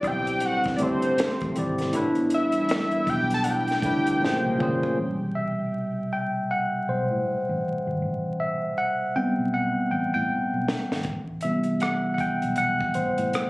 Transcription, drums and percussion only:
0, 0, Header, 1, 2, 480
1, 0, Start_track
1, 0, Tempo, 759494
1, 1222, Time_signature, 4, 2, 24, 8
1, 8526, End_track
2, 0, Start_track
2, 0, Title_t, "Drums"
2, 19, Note_on_c, 9, 36, 76
2, 24, Note_on_c, 9, 42, 61
2, 82, Note_off_c, 9, 36, 0
2, 88, Note_off_c, 9, 42, 0
2, 171, Note_on_c, 9, 42, 53
2, 235, Note_off_c, 9, 42, 0
2, 255, Note_on_c, 9, 42, 83
2, 319, Note_off_c, 9, 42, 0
2, 403, Note_on_c, 9, 42, 32
2, 415, Note_on_c, 9, 36, 77
2, 425, Note_on_c, 9, 38, 35
2, 466, Note_off_c, 9, 42, 0
2, 479, Note_off_c, 9, 36, 0
2, 488, Note_off_c, 9, 38, 0
2, 496, Note_on_c, 9, 42, 63
2, 559, Note_off_c, 9, 42, 0
2, 646, Note_on_c, 9, 42, 42
2, 709, Note_off_c, 9, 42, 0
2, 747, Note_on_c, 9, 42, 85
2, 758, Note_on_c, 9, 38, 99
2, 810, Note_off_c, 9, 42, 0
2, 821, Note_off_c, 9, 38, 0
2, 888, Note_on_c, 9, 42, 33
2, 895, Note_on_c, 9, 36, 80
2, 951, Note_off_c, 9, 42, 0
2, 958, Note_off_c, 9, 36, 0
2, 983, Note_on_c, 9, 42, 64
2, 1047, Note_off_c, 9, 42, 0
2, 1127, Note_on_c, 9, 42, 45
2, 1143, Note_on_c, 9, 38, 34
2, 1190, Note_off_c, 9, 42, 0
2, 1206, Note_off_c, 9, 38, 0
2, 1220, Note_on_c, 9, 42, 72
2, 1283, Note_off_c, 9, 42, 0
2, 1361, Note_on_c, 9, 42, 33
2, 1424, Note_off_c, 9, 42, 0
2, 1455, Note_on_c, 9, 42, 57
2, 1518, Note_off_c, 9, 42, 0
2, 1594, Note_on_c, 9, 42, 44
2, 1657, Note_off_c, 9, 42, 0
2, 1698, Note_on_c, 9, 42, 65
2, 1714, Note_on_c, 9, 38, 102
2, 1761, Note_off_c, 9, 42, 0
2, 1777, Note_off_c, 9, 38, 0
2, 1841, Note_on_c, 9, 42, 33
2, 1904, Note_off_c, 9, 42, 0
2, 1940, Note_on_c, 9, 36, 83
2, 1942, Note_on_c, 9, 42, 64
2, 2003, Note_off_c, 9, 36, 0
2, 2005, Note_off_c, 9, 42, 0
2, 2089, Note_on_c, 9, 42, 51
2, 2152, Note_off_c, 9, 42, 0
2, 2173, Note_on_c, 9, 42, 83
2, 2237, Note_off_c, 9, 42, 0
2, 2323, Note_on_c, 9, 42, 33
2, 2345, Note_on_c, 9, 38, 33
2, 2386, Note_off_c, 9, 42, 0
2, 2408, Note_off_c, 9, 38, 0
2, 2417, Note_on_c, 9, 36, 86
2, 2421, Note_on_c, 9, 42, 66
2, 2480, Note_off_c, 9, 36, 0
2, 2485, Note_off_c, 9, 42, 0
2, 2570, Note_on_c, 9, 42, 43
2, 2633, Note_off_c, 9, 42, 0
2, 2683, Note_on_c, 9, 38, 51
2, 2746, Note_off_c, 9, 38, 0
2, 2909, Note_on_c, 9, 45, 89
2, 2972, Note_off_c, 9, 45, 0
2, 3054, Note_on_c, 9, 43, 81
2, 3117, Note_off_c, 9, 43, 0
2, 6753, Note_on_c, 9, 38, 76
2, 6816, Note_off_c, 9, 38, 0
2, 6901, Note_on_c, 9, 38, 73
2, 6964, Note_off_c, 9, 38, 0
2, 6973, Note_on_c, 9, 42, 60
2, 6982, Note_on_c, 9, 36, 91
2, 7036, Note_off_c, 9, 42, 0
2, 7045, Note_off_c, 9, 36, 0
2, 7210, Note_on_c, 9, 42, 52
2, 7273, Note_off_c, 9, 42, 0
2, 7353, Note_on_c, 9, 42, 37
2, 7416, Note_off_c, 9, 42, 0
2, 7458, Note_on_c, 9, 42, 57
2, 7474, Note_on_c, 9, 37, 89
2, 7522, Note_off_c, 9, 42, 0
2, 7537, Note_off_c, 9, 37, 0
2, 7699, Note_on_c, 9, 36, 73
2, 7703, Note_on_c, 9, 42, 51
2, 7762, Note_off_c, 9, 36, 0
2, 7767, Note_off_c, 9, 42, 0
2, 7850, Note_on_c, 9, 42, 42
2, 7913, Note_off_c, 9, 42, 0
2, 7936, Note_on_c, 9, 42, 70
2, 7999, Note_off_c, 9, 42, 0
2, 8094, Note_on_c, 9, 36, 69
2, 8157, Note_off_c, 9, 36, 0
2, 8178, Note_on_c, 9, 42, 54
2, 8242, Note_off_c, 9, 42, 0
2, 8329, Note_on_c, 9, 42, 38
2, 8392, Note_off_c, 9, 42, 0
2, 8427, Note_on_c, 9, 42, 69
2, 8438, Note_on_c, 9, 37, 88
2, 8490, Note_off_c, 9, 42, 0
2, 8501, Note_off_c, 9, 37, 0
2, 8526, End_track
0, 0, End_of_file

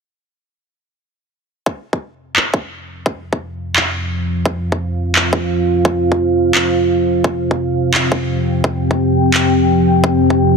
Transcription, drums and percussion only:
0, 0, Header, 1, 2, 480
1, 0, Start_track
1, 0, Tempo, 348837
1, 2292, Time_signature, 4, 2, 24, 8
1, 14536, End_track
2, 0, Start_track
2, 0, Title_t, "Drums"
2, 2289, Note_on_c, 9, 36, 116
2, 2427, Note_off_c, 9, 36, 0
2, 2656, Note_on_c, 9, 36, 56
2, 2793, Note_off_c, 9, 36, 0
2, 3252, Note_on_c, 9, 39, 106
2, 3389, Note_off_c, 9, 39, 0
2, 3490, Note_on_c, 9, 36, 88
2, 3627, Note_off_c, 9, 36, 0
2, 4210, Note_on_c, 9, 36, 114
2, 4347, Note_off_c, 9, 36, 0
2, 4576, Note_on_c, 9, 36, 57
2, 4714, Note_off_c, 9, 36, 0
2, 5175, Note_on_c, 9, 39, 118
2, 5313, Note_off_c, 9, 39, 0
2, 6130, Note_on_c, 9, 36, 116
2, 6268, Note_off_c, 9, 36, 0
2, 6497, Note_on_c, 9, 36, 56
2, 6635, Note_off_c, 9, 36, 0
2, 7094, Note_on_c, 9, 39, 111
2, 7232, Note_off_c, 9, 39, 0
2, 7331, Note_on_c, 9, 36, 97
2, 7468, Note_off_c, 9, 36, 0
2, 8050, Note_on_c, 9, 36, 119
2, 8188, Note_off_c, 9, 36, 0
2, 8416, Note_on_c, 9, 36, 53
2, 8554, Note_off_c, 9, 36, 0
2, 9011, Note_on_c, 9, 39, 115
2, 9149, Note_off_c, 9, 39, 0
2, 9967, Note_on_c, 9, 36, 113
2, 10105, Note_off_c, 9, 36, 0
2, 10334, Note_on_c, 9, 36, 53
2, 10471, Note_off_c, 9, 36, 0
2, 10928, Note_on_c, 9, 39, 113
2, 11065, Note_off_c, 9, 39, 0
2, 11169, Note_on_c, 9, 36, 92
2, 11306, Note_off_c, 9, 36, 0
2, 11890, Note_on_c, 9, 36, 107
2, 12027, Note_off_c, 9, 36, 0
2, 12257, Note_on_c, 9, 36, 52
2, 12394, Note_off_c, 9, 36, 0
2, 12852, Note_on_c, 9, 39, 104
2, 12989, Note_off_c, 9, 39, 0
2, 13811, Note_on_c, 9, 36, 109
2, 13948, Note_off_c, 9, 36, 0
2, 14177, Note_on_c, 9, 36, 51
2, 14315, Note_off_c, 9, 36, 0
2, 14536, End_track
0, 0, End_of_file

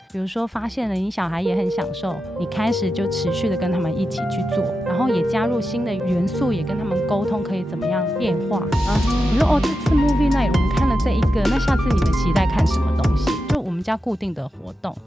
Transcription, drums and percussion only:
0, 0, Header, 1, 2, 480
1, 0, Start_track
1, 0, Tempo, 454545
1, 1533, Time_signature, 4, 2, 24, 8
1, 14308, End_track
2, 0, Start_track
2, 0, Title_t, "Drums"
2, 9213, Note_on_c, 9, 36, 114
2, 9213, Note_on_c, 9, 42, 89
2, 9213, Note_on_c, 9, 49, 108
2, 9318, Note_off_c, 9, 36, 0
2, 9318, Note_off_c, 9, 42, 0
2, 9319, Note_off_c, 9, 49, 0
2, 9453, Note_on_c, 9, 36, 99
2, 9453, Note_on_c, 9, 42, 46
2, 9534, Note_off_c, 9, 42, 0
2, 9534, Note_on_c, 9, 42, 64
2, 9559, Note_off_c, 9, 36, 0
2, 9613, Note_off_c, 9, 42, 0
2, 9613, Note_on_c, 9, 42, 83
2, 9719, Note_off_c, 9, 42, 0
2, 9928, Note_on_c, 9, 42, 74
2, 9933, Note_on_c, 9, 36, 107
2, 10033, Note_off_c, 9, 42, 0
2, 10039, Note_off_c, 9, 36, 0
2, 10174, Note_on_c, 9, 38, 119
2, 10174, Note_on_c, 9, 42, 81
2, 10279, Note_off_c, 9, 38, 0
2, 10280, Note_off_c, 9, 42, 0
2, 10413, Note_on_c, 9, 36, 100
2, 10413, Note_on_c, 9, 42, 74
2, 10519, Note_off_c, 9, 36, 0
2, 10519, Note_off_c, 9, 42, 0
2, 10651, Note_on_c, 9, 42, 75
2, 10756, Note_off_c, 9, 42, 0
2, 10893, Note_on_c, 9, 42, 86
2, 10998, Note_off_c, 9, 42, 0
2, 11133, Note_on_c, 9, 36, 119
2, 11133, Note_on_c, 9, 42, 96
2, 11238, Note_off_c, 9, 36, 0
2, 11238, Note_off_c, 9, 42, 0
2, 11373, Note_on_c, 9, 36, 100
2, 11376, Note_on_c, 9, 42, 77
2, 11479, Note_off_c, 9, 36, 0
2, 11481, Note_off_c, 9, 42, 0
2, 11613, Note_on_c, 9, 42, 96
2, 11718, Note_off_c, 9, 42, 0
2, 11853, Note_on_c, 9, 36, 107
2, 11959, Note_off_c, 9, 36, 0
2, 12092, Note_on_c, 9, 38, 123
2, 12093, Note_on_c, 9, 42, 80
2, 12198, Note_off_c, 9, 38, 0
2, 12198, Note_off_c, 9, 42, 0
2, 12212, Note_on_c, 9, 37, 97
2, 12317, Note_off_c, 9, 37, 0
2, 12332, Note_on_c, 9, 42, 81
2, 12333, Note_on_c, 9, 36, 94
2, 12437, Note_off_c, 9, 42, 0
2, 12438, Note_off_c, 9, 36, 0
2, 12571, Note_on_c, 9, 36, 90
2, 12572, Note_on_c, 9, 42, 46
2, 12652, Note_off_c, 9, 42, 0
2, 12652, Note_on_c, 9, 42, 62
2, 12677, Note_off_c, 9, 36, 0
2, 12693, Note_on_c, 9, 36, 96
2, 12732, Note_off_c, 9, 42, 0
2, 12732, Note_on_c, 9, 42, 74
2, 12798, Note_off_c, 9, 36, 0
2, 12811, Note_off_c, 9, 42, 0
2, 12811, Note_on_c, 9, 42, 76
2, 12916, Note_off_c, 9, 42, 0
2, 13052, Note_on_c, 9, 42, 93
2, 13053, Note_on_c, 9, 36, 118
2, 13158, Note_off_c, 9, 36, 0
2, 13158, Note_off_c, 9, 42, 0
2, 13292, Note_on_c, 9, 42, 48
2, 13293, Note_on_c, 9, 36, 99
2, 13372, Note_off_c, 9, 42, 0
2, 13372, Note_on_c, 9, 42, 64
2, 13398, Note_off_c, 9, 36, 0
2, 13453, Note_off_c, 9, 42, 0
2, 13453, Note_on_c, 9, 42, 82
2, 13559, Note_off_c, 9, 42, 0
2, 13767, Note_on_c, 9, 42, 75
2, 13773, Note_on_c, 9, 36, 109
2, 13872, Note_off_c, 9, 42, 0
2, 13879, Note_off_c, 9, 36, 0
2, 14013, Note_on_c, 9, 38, 122
2, 14013, Note_on_c, 9, 42, 78
2, 14118, Note_off_c, 9, 38, 0
2, 14118, Note_off_c, 9, 42, 0
2, 14251, Note_on_c, 9, 42, 75
2, 14253, Note_on_c, 9, 36, 100
2, 14308, Note_off_c, 9, 36, 0
2, 14308, Note_off_c, 9, 42, 0
2, 14308, End_track
0, 0, End_of_file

